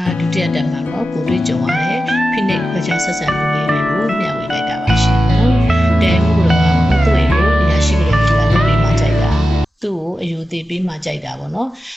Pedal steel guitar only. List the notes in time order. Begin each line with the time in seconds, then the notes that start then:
1.69 G5
2.08 A5
2.63 G5
2.91 F#5
3.28 D5 F#5
3.69 D5 E5
4.09 E5
4.50 F#5
4.90 F#5
5.70 E5
6.50 F#5
6.92 E5
7.32 D5
7.88 C#5
8.13 D5
8.56 E5
9.16 D5